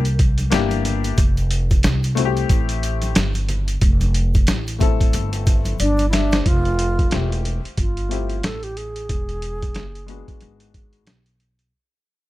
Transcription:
Already playing: C2 A#4
0.05 closed hi-hat, shaker
0.19 kick, closed hi-hat, shaker
0.38 closed hi-hat, high conga, shaker
0.50 G1 A#3 D4 E4 G4, snare, closed hi-hat, shaker
0.70 closed hi-hat, high conga, shaker
0.85 closed hi-hat, low conga, shaker
1.04 closed hi-hat, shaker
1.17 F1, kick, closed hi-hat, shaker
1.37 closed hi-hat, shaker
1.51 closed hi-hat, shaker
1.70 kick, closed hi-hat, shaker
1.83 C2, snare, closed hi-hat, shaker
2.03 closed hi-hat, shaker
2.15 A3 C4 E4 F#4, closed hi-hat, low conga, shaker
2.25 G4
2.36 closed hi-hat, shaker
2.49 A1, kick, closed hi-hat, shaker
2.69 closed hi-hat, shaker
2.83 closed hi-hat, shaker
3.02 closed hi-hat, high conga, shaker
3.15 G1, snare, closed hi-hat, shaker
3.34 closed hi-hat, high conga, shaker
3.49 closed hi-hat, low conga, shaker
3.68 closed hi-hat, shaker
3.81 F1, kick, closed hi-hat, shaker
4.00 closed hi-hat, high conga, shaker
4.14 closed hi-hat, shaker
4.34 kick, closed hi-hat, shaker
4.47 A1, snare, closed hi-hat, shaker
4.67 closed hi-hat, shaker
4.79 A3 C4 E4 A4, kick, closed hi-hat, high conga, low conga, shaker
5.00 kick, closed hi-hat, shaker
5.13 G1, closed hi-hat, shaker
5.33 closed hi-hat, shaker
5.46 kick, closed hi-hat, shaker
5.65 closed hi-hat, high conga, shaker
5.79 G1 D4 D5, closed hi-hat, shaker
5.97 closed hi-hat, high conga, shaker
6.09 E4 E5, snare, closed hi-hat, low conga, shaker
6.15 D4
6.31 C5, snare, closed hi-hat, shaker
6.46 F1 F4, kick, closed hi-hat
6.65 closed hi-hat
6.79 closed hi-hat
6.99 kick, closed hi-hat
7.09 E1 A3 C4 G4 E5, snare, closed hi-hat
7.32 closed hi-hat
7.45 closed hi-hat
7.65 muted upright bass stroke, closed hi-hat
7.77 G1 F4, kick, closed hi-hat
7.97 closed hi-hat
8.09 A3 C4 E4 G4, closed hi-hat
8.29 closed hi-hat
8.43 A1 A4, snare, closed hi-hat
8.63 G4, closed hi-hat
8.77 G#4, closed hi-hat
8.96 closed hi-hat
9.09 E1, kick, closed hi-hat
9.29 closed hi-hat
9.42 closed hi-hat
9.62 kick, closed hi-hat
9.75 F#1, snare, closed hi-hat
9.95 closed hi-hat
10.07 G#3 B3 D4 F#4, closed hi-hat
10.28 muted upright bass stroke, kick, closed hi-hat
10.41 G#1, closed hi-hat
10.60 closed hi-hat
10.74 kick, closed hi-hat
10.93 closed hi-hat
11.07 B1, snare, closed hi-hat
11.26 closed hi-hat
11.40 closed hi-hat
11.59 closed hi-hat

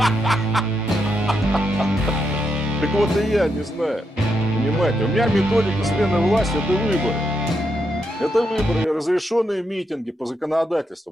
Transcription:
Already playing: A1 A2
0.87 G#1 G#2, snare, open hi-hat
1.42 G1 G2, kick
1.72 snare
1.97 D1 D2, kick, open hi-hat
3.07 D1 D2, snare, open hi-hat
4.17 A1 A2, snare
4.72 C5, high tom
5.00 high tom
5.27 G1 G2 D5, mid tom
5.83 F5, floor tom
6.09 floor tom
6.37 D1 D2 G5, kick, ride
6.92 F5, ride
7.47 D1 D2, snare, ride
8.03 A5, ride
8.55 A1 A2 G5, kick, ride

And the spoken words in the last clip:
Так вот и я не знаю. Понимаете, у меня методика смены власти– это выборы. Это выборы разрешенные митинги по законодательству.